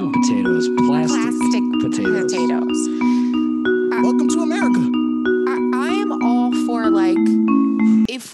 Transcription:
0.14 B3
0.45 F#4
0.77 B3
1.09 D#4
1.41 B3
1.73 D#4
2.05 F#4
2.37 B3
2.70 D#4
3.01 B3
3.34 D#4
3.65 F#4
3.98 B3
4.29 D#4
4.62 B3
4.94 D#4
5.26 F#4
5.57 B3
5.89 D#4
6.21 B3
6.52 D#4
6.84 E4
7.16 A3
7.48 C#4
7.80 A3

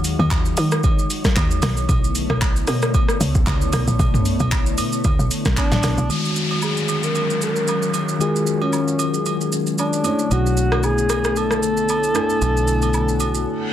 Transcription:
Already playing: D#2 D#3 F#3 G#3 D#4 C#5
0.04 open hi-hat, shaker
0.19 D#2, high agogo
0.30 kick, clap, low woodblock, shaker
0.46 shaker
0.57 D#3, open hi-hat, high agogo, shaker
0.72 cross-stick, shaker
0.83 kick, high agogo, shaker
0.99 shaker
1.10 open hi-hat, shaker
1.24 kick, cross-stick, snare, shaker
1.36 D#2, kick, clap, high agogo, low woodblock, shaker
1.51 shaker
1.62 B1 D3 A3 B3 E4, cross-stick, snare, open hi-hat, high agogo, shaker
1.77 shaker
1.89 B1, kick, high agogo, shaker
2.04 shaker
2.15 open hi-hat, shaker
2.30 B1, cross-stick, high agogo
2.41 kick, clap, low woodblock, shaker
2.56 shaker
2.67 B2, cross-stick, open hi-hat, high agogo, shaker
2.82 cross-stick, shaker
2.94 kick, high agogo, shaker
3.08 cross-stick, shaker
3.21 C#2, open hi-hat, shaker
3.35 kick, shaker
3.46 C#2, kick, clap, high agogo, low woodblock, shaker
3.61 shaker
3.73 B1, cross-stick, open hi-hat, high agogo, shaker
3.88 A#1, shaker
3.99 B1, kick, high agogo, shaker
4.14 mid tom, shaker
4.25 open hi-hat, shaker
4.40 B1, high agogo, shaker
4.51 kick, clap, low woodblock, shaker
4.66 shaker
4.78 B2, open hi-hat, high agogo, shaker
4.92 shaker
5.04 D2, kick, high agogo, shaker
5.19 B1, shaker
5.31 open hi-hat, shaker
5.45 B1, kick, cross-stick, snare, shaker
5.57 D4, kick, clap, high agogo, low woodblock, shaker
5.72 A1, snare, shaker
5.83 B1, cross-stick, snare, open hi-hat, high agogo, shaker
5.98 B1, shaker
6.09 D#3 F#3 G#3 C#4 F#4 C#5 F5, downlifter, high agogo, shaker
6.25 shaker
6.36 shaker
6.51 high agogo
6.62 G#4, low woodblock, shaker
6.77 shaker
6.88 high agogo, shaker
7.03 A#4, shaker
7.15 high agogo, shaker
7.30 shaker
7.42 A#4, shaker
7.56 shaker
7.68 high agogo, low woodblock, shaker
7.82 shaker
7.94 high agogo, shaker
8.09 shaker
8.19 D#3 G#3 F4 F#4 G#4 A#4, high agogo, shaker
8.36 shaker
8.47 shaker
8.62 C#4, high agogo
8.73 low woodblock, shaker
8.88 shaker
8.99 high agogo, shaker
9.14 shaker
9.26 high agogo, shaker
9.41 shaker
9.52 shaker
9.67 shaker
9.78 D4, high agogo, low woodblock, shaker
9.93 shaker
10.04 D3 A3 B3 C#4 E4 C#5, high agogo, shaker
10.11 D4
10.19 shaker
10.31 B1 F#4, high agogo, shaker
10.46 shaker
10.57 shaker
10.72 cross-stick, high agogo
10.83 G#4, low woodblock, shaker
10.98 shaker
11.09 cross-stick, high agogo, shaker
11.24 cross-stick, shaker
11.36 A4, high agogo, shaker
11.51 cross-stick, shaker
11.63 shaker
11.77 shaker
11.89 high agogo, low woodblock, shaker
12.03 shaker
12.14 A3 D4 E4 F#4 G#5, cross-stick, high agogo, shaker
12.30 shaker
12.42 B1, high agogo, shaker
12.57 shaker
12.68 shaker
12.82 high agogo, shaker
12.94 low woodblock, shaker
13.09 shaker
13.20 high agogo, shaker
13.35 shaker
13.47 reverse cymbal

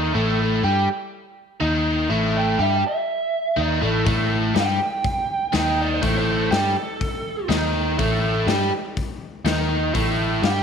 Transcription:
Already playing: D#2 D#3 D#4 A4
0.14 A1 A2 A3
0.63 G2 G3 G4
1.60 D#2 D#3 D#4
2.10 A1 A2 A3
2.37 G5
2.59 G2 G3 G4 E5
2.74 A5
2.87 E5
3.56 D#2 D#3 D#4 D5
3.81 A1 A2 A3
3.85 A4
4.05 A1 A2 A3, kick, open hi-hat
4.54 G2 G3 G4, snare, open hi-hat
4.59 G5
5.04 kick, open hi-hat
5.52 D#2 D#3 D#4, snare, open hi-hat
5.57 G5
5.81 D5
5.94 C5
6.01 A1 A2 A3, kick, open hi-hat
6.18 C5
6.50 G2 G3 G4, snare, open hi-hat
6.55 A4
7.01 kick, open hi-hat
7.49 D#2 D#3 D#4, snare, open hi-hat
7.98 A1 A2 A3, kick, open hi-hat
8.46 G2 G3 G4, snare, open hi-hat
8.97 kick, open hi-hat
9.44 D#2 D#3 D#4, snare, open hi-hat
9.94 A1 A2 A3, kick, open hi-hat
10.42 G2 G3 G4 G5, snare, open hi-hat

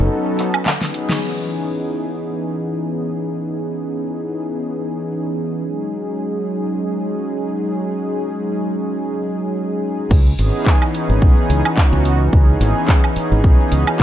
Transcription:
0.10 F#3 B3 C#4 D#4 A4
0.39 clap, open hi-hat
0.54 high woodblock
0.66 snare, clap
0.81 F#3 B3 C#4 D#4 G#4, snare
0.94 open hi-hat
1.09 snare
1.21 E3 B3 C#4 D#4 G#4, crash
5.65 F#3 G#3 C#4 D#4 G#4
10.11 C#2, kick, crash
10.38 G#1 E3 B3 C#4 D#4 G#4, open hi-hat
10.66 kick, clap
10.81 E3 B3 C#4 D#4 G#4, high woodblock
10.95 open hi-hat
11.09 G#1
11.21 B1 E3 B3 C#4 D#4 G#4, kick
11.50 C#2, open hi-hat
11.64 E3 B3 C#4 D#4 F#4, high woodblock
11.77 kick, clap
11.93 C#2
12.05 open hi-hat
12.20 E3 B3 C#4 D#4 G#4
12.33 C#2, kick
12.60 G#1 E3 B3 C#4 D#4 G#4, open hi-hat
12.88 kick, clap
13.03 E3 B3 C#4 D#4 G#4, high woodblock
13.16 muted fingered electric bass stroke, open hi-hat
13.32 G#1
13.44 B1 E3 B3 C#4 D#4 G#4, kick
13.72 C#2, open hi-hat
13.87 E3 B3 C#4 D#4 F#4, high woodblock
14.00 kick

